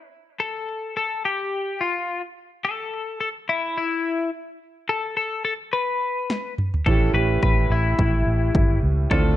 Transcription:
0.40 0.96 A4 medium
0.97 1.25 A4 medium
1.25 1.82 G4 medium
1.81 2.21 F4 medium
2.65 3.19 A4 medium
3.21 3.28 A4 medium
3.49 3.76 E4 medium
3.78 4.30 E4 medium
4.89 5.16 A4 medium
5.17 5.44 A4 medium
5.45 5.52 A4 medium
5.73 6.54 B4 medium
6.30 snare soft
6.58 mid tom medium
6.74 floor tom medium
6.86 7.09 A1 medium
6.86 7.67 A2 soft
6.86 7.67 E3 soft
6.86 7.08 A3 medium
6.86 7.09 C#4 medium
6.86 7.09 E4 medium
6.86 7.09 G4 medium
6.86 7.14 A4 medium
6.86 kick medium
7.14 7.37 A1 medium
7.14 8.00 A3 medium
7.14 8.01 C#4 soft
7.14 8.01 E4 soft
7.14 8.01 G4 medium
7.14 7.42 B4 medium
7.43 7.66 A1 medium
7.43 7.71 B4 medium
7.43 kick medium
7.70 7.93 A1 medium
7.70 8.79 E4 medium
7.99 8.22 A1 medium
7.99 kick medium
8.27 8.50 A1 medium
8.55 8.78 G1 medium
8.55 kick loud
8.83 9.06 C#2 medium
9.10 9.34 D2 medium
9.10 9.37 A2 soft
9.10 9.33 A3 medium
9.10 9.33 C4 medium
9.10 9.33 D4 medium
9.10 9.33 F4 medium
9.10 9.37 A4 medium
9.10 kick loud

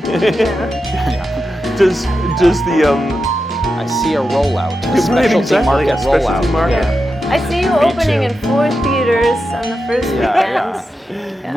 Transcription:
0.03 0.43 D#2 medium
0.03 0.28 D#3 medium
0.03 0.28 G#3 medium
0.03 0.28 C#4 medium
0.03 0.28 F4 medium
0.03 ride medium
0.18 snare soft
0.32 0.45 A#4 medium
0.32 snare soft
0.42 0.82 C#2 medium
0.42 0.67 D#3 medium
0.42 0.67 G#3 medium
0.42 0.67 C#4 medium
0.42 0.67 F4 medium
0.42 hi-hat pedal soft
0.42 ride medium
0.46 0.71 C#5 medium
0.71 0.85 F5 loud
0.71 ride soft
0.83 1.22 C2 medium
0.83 1.11 F#5 loud
0.83 hi-hat pedal medium
0.83 ride medium
1.10 1.61 D#5 medium
1.10 ride soft
1.22 1.62 A#1 medium
1.22 ride medium
1.63 2.02 G#1 medium
1.63 2.24 A#3 medium
1.63 2.25 D#4 medium
1.63 2.25 F4 medium
1.63 2.25 F#4 medium
1.63 hi-hat pedal medium
1.63 ride medium
1.90 ride soft
2.03 2.42 C2 medium
2.03 2.31 C6 medium
2.03 ride medium
2.31 2.44 A5 medium
2.43 2.68 A#1 medium
2.43 2.71 A#5 medium
2.43 ride medium
2.70 3.21 D#3 medium
2.70 3.21 G#3 medium
2.70 3.21 C#4 medium
2.70 3.21 F4 medium
2.70 2.84 C#5 medium
2.70 muted upright bass stroke soft
2.84 3.22 D#2 medium
2.84 3.10 F5 medium
2.84 hi-hat pedal soft
2.84 ride medium
3.10 3.24 A#5 loud
3.10 kick soft
3.10 ride soft
3.23 3.62 F2 medium
3.23 3.50 C6 loud
3.23 hi-hat pedal soft
3.23 ride medium
3.49 3.63 A#5 medium
3.49 snare soft
3.49 ride soft
3.62 4.01 A#2 medium
3.62 4.75 A#3 medium
3.62 4.75 D#4 medium
3.62 4.75 F4 medium
3.62 4.75 F#4 medium
3.62 3.90 G#5 medium
3.62 ride medium
3.90 4.03 A#5 loud
4.02 4.41 G#2 medium
4.02 4.30 G#5 medium
4.02 hi-hat pedal medium
4.02 ride medium
4.30 4.43 F5 medium
4.30 snare medium
4.30 ride soft
4.42 4.81 F#2 medium
4.42 4.70 F#5 medium
4.42 hi-hat pedal soft
4.42 ride medium
4.70 4.84 G5 medium
4.70 ride soft
4.83 5.21 A#1 medium
4.83 5.07 D3 medium
4.83 5.07 G3 medium
4.83 5.07 C4 medium
4.83 5.07 E4 medium
4.83 5.10 G#5 medium
4.83 ride medium
5.09 5.94 D#3 medium
5.09 5.95 G#3 medium
5.09 5.95 C#4 medium
5.09 5.95 F4 medium
5.09 5.24 F5 medium
5.21 5.61 D#2 medium
5.21 hi-hat pedal soft
5.21 ride medium
5.27 5.50 D#5 medium
5.49 ride medium
5.53 5.64 F#5 loud
5.61 6.01 C2 medium
5.61 hi-hat pedal medium
5.67 5.91 G#5 loud
5.89 6.04 F#5 medium
5.89 ride soft
6.02 6.41 F1 medium
6.02 ride medium
6.06 6.67 F5 medium
6.28 6.80 D#3 medium
6.28 6.79 G#3 medium
6.28 6.80 C#4 medium
6.28 6.80 F4 medium
6.42 6.81 A#1 medium
6.42 snare soft
6.42 hi-hat pedal medium
6.42 ride medium
6.69 6.83 D#5 loud
6.69 kick medium
6.81 7.21 C2 loud
6.81 ride medium
6.88 7.11 C#5 medium
7.12 8.00 F5 medium
7.21 7.61 C#2 medium
7.21 7.46 D#3 medium
7.21 7.46 G#3 medium
7.21 7.46 C#4 medium
7.21 7.46 F4 medium
7.21 ride medium
7.36 snare soft
7.49 snare soft
7.62 8.01 D#2 medium
7.62 7.86 F#3 medium
7.62 7.86 C4 medium
7.62 7.86 F4 medium
7.62 7.86 G#4 medium
7.62 hi-hat pedal medium
7.62 ride medium
7.90 ride medium
8.02 8.41 G#2 medium
8.02 hi-hat pedal soft
8.02 ride medium
8.29 ride soft
8.42 8.81 A#2 medium
8.42 8.66 D3 medium
8.42 8.66 G3 medium
8.42 8.66 C4 medium
8.42 8.66 E4 medium
8.42 8.69 G#5 medium
8.42 ride medium
8.69 9.54 D#3 medium
8.69 9.54 G#3 medium
8.69 9.54 C#4 medium
8.69 9.54 F4 medium
8.69 8.83 C6 loud
8.69 snare medium
8.82 9.21 F#2 medium
8.82 9.08 C#6 medium
8.82 ride medium
9.12 9.24 A#5 loud
9.21 9.60 F2 loud
9.21 hi-hat pedal soft
9.21 ride medium
9.26 9.49 G#5 loud
9.50 9.63 F5 medium
9.61 10.00 D#2 medium
9.61 9.89 F#5 medium
9.61 ride medium
9.92 9.99 A#4 medium
10.01 10.27 C#2 medium
10.01 10.25 D#3 medium
10.01 10.26 G#3 medium
10.01 10.25 C#4 medium
10.01 10.26 F4 medium
10.01 hi-hat pedal medium
10.01 ride medium

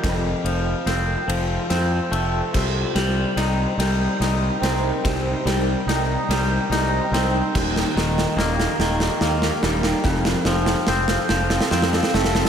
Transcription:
0.00 0.32 F1 medium
0.00 2.12 F2 medium
0.00 2.49 F4 medium
0.00 12.48 G5 medium
0.00 kick medium
0.04 2.52 A4 medium
0.04 7.51 C5 medium
0.04 snare medium
0.04 ride medium
0.44 0.73 F1 medium
0.44 1.27 F3 medium
0.44 ride medium
0.86 1.15 F1 medium
0.86 1.69 C4 medium
0.86 snare medium
0.86 ride medium
1.27 1.56 F1 medium
1.27 2.54 F3 medium
1.27 ride medium
1.70 1.99 F2 medium
1.70 3.37 C4 medium
1.70 snare medium
1.70 ride medium
2.11 2.40 F1 medium
2.11 2.54 A3 medium
2.11 ride medium
2.53 2.83 C2 medium
2.53 4.62 C3 medium
2.53 10.00 D#4 medium
2.53 7.50 A#4 medium
2.53 kick medium
2.53 snare medium
2.53 crash medium
2.95 3.24 C2 medium
2.95 3.79 G3 medium
2.95 snare medium
2.95 ride medium
3.36 3.65 C2 medium
3.36 4.21 D#4 medium
3.36 snare medium
3.36 ride medium
3.77 4.06 C2 medium
3.77 5.46 G3 medium
3.77 snare medium
3.77 ride medium
4.20 4.49 C2 medium
4.20 5.88 D#4 medium
4.20 snare medium
4.20 ride medium
4.61 4.90 C2 medium
4.61 6.71 C4 medium
4.61 snare medium
4.61 ride medium
5.04 5.33 C2 medium
5.04 7.13 C3 medium
5.04 kick loud
5.04 snare medium
5.04 ride medium
5.45 5.74 C2 medium
5.45 6.30 G3 medium
5.45 snare medium
5.45 ride medium
5.86 6.15 C2 medium
5.86 6.70 D#4 medium
5.86 snare medium
5.86 ride medium
6.28 6.57 C2 medium
6.28 7.96 G3 medium
6.28 snare medium
6.28 ride medium
6.69 6.98 C2 medium
6.69 7.55 D#4 medium
6.69 snare medium
6.69 ride medium
7.11 7.40 C2 medium
7.11 7.55 C4 medium
7.11 snare medium
7.11 ride medium
7.53 7.83 D#1 medium
7.53 9.63 D#2 medium
7.53 10.01 A#4 medium
7.53 12.48 F5 medium
7.53 kick loud
7.53 snare medium
7.53 crash medium
7.76 snare loud
7.96 8.24 D#1 medium
7.96 8.79 D#3 medium
7.96 snare medium
8.18 snare medium
8.36 8.65 D#1 medium
8.36 9.21 A#3 medium
8.36 snare medium
8.60 snare loud
8.79 9.08 D#1 medium
8.79 10.05 D#3 medium
8.79 snare loud
9.00 snare loud
9.21 9.49 D#2 medium
9.21 10.05 A#3 medium
9.21 snare loud
9.42 snare loud
9.63 9.91 D#1 medium
9.63 10.07 G3 medium
9.63 snare loud
9.83 snare loud
10.04 10.33 F1 medium
10.04 12.13 F2 medium
10.04 12.48 C4 medium
10.04 12.48 A4 medium
10.04 kick loud
10.04 snare medium
10.25 snare loud
10.45 10.74 F1 medium
10.45 11.28 F3 medium
10.45 snare loud
10.66 snare loud
10.87 11.16 F1 medium
10.87 11.70 C4 medium
10.87 snare loud
11.08 snare loud
11.29 11.58 F1 medium
11.29 12.48 F3 medium
11.29 snare loud
11.50 snare loud
11.61 snare loud
11.71 12.00 F2 medium
11.71 12.48 C4 medium
11.71 snare loud
11.82 snare loud
11.93 snare loud
12.03 snare loud
12.14 12.42 F1 medium
12.14 12.48 A3 medium
12.14 snare loud
12.25 snare loud
12.35 snare loud

